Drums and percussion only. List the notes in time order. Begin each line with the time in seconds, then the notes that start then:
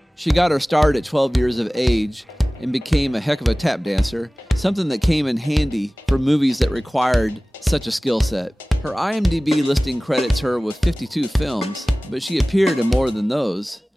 0.30 kick, closed hi-hat
0.43 closed hi-hat
0.70 closed hi-hat
0.82 kick, closed hi-hat
1.23 closed hi-hat
1.35 kick, closed hi-hat
1.49 closed hi-hat
1.75 closed hi-hat
1.87 kick, closed hi-hat
2.29 closed hi-hat
2.40 kick, closed hi-hat
2.55 closed hi-hat
2.81 closed hi-hat
2.93 kick, closed hi-hat
3.08 closed hi-hat
3.33 closed hi-hat
3.46 kick, closed hi-hat
3.60 closed hi-hat
3.86 closed hi-hat
3.98 kick, closed hi-hat
4.38 closed hi-hat
4.50 kick, closed hi-hat
4.65 closed hi-hat
4.91 closed hi-hat
5.04 kick, closed hi-hat
5.43 closed hi-hat
5.57 kick, closed hi-hat
5.70 closed hi-hat
5.97 closed hi-hat
6.09 kick, closed hi-hat
6.49 closed hi-hat
6.61 kick, closed hi-hat
6.75 closed hi-hat
7.01 closed hi-hat
7.14 kick, closed hi-hat
7.29 closed hi-hat
7.54 closed hi-hat
7.67 kick, closed hi-hat
7.81 closed hi-hat
8.07 closed hi-hat
8.20 kick, closed hi-hat
8.60 closed hi-hat
8.71 kick, closed hi-hat
8.87 closed hi-hat
9.12 closed hi-hat
9.25 kick, closed hi-hat
9.51 cross-stick
9.65 closed hi-hat
9.77 kick, closed hi-hat
9.91 closed hi-hat
10.18 cross-stick, closed hi-hat
10.30 kick, closed hi-hat
10.70 closed hi-hat
10.83 kick, closed hi-hat
10.96 closed hi-hat
11.23 closed hi-hat
11.35 kick, closed hi-hat
11.49 closed hi-hat
11.61 cross-stick
11.75 closed hi-hat
11.88 kick, closed hi-hat
12.02 closed hi-hat
12.28 closed hi-hat
12.40 kick, closed hi-hat
12.67 cross-stick
12.81 closed hi-hat
12.93 kick, closed hi-hat
13.07 closed hi-hat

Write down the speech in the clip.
She got her start at 12 years of age and became a heck of a tap dancer, something that came in handy for movies that required such a skill set. Her IMDb listing credits her with 52 films, but she appeared in more than those.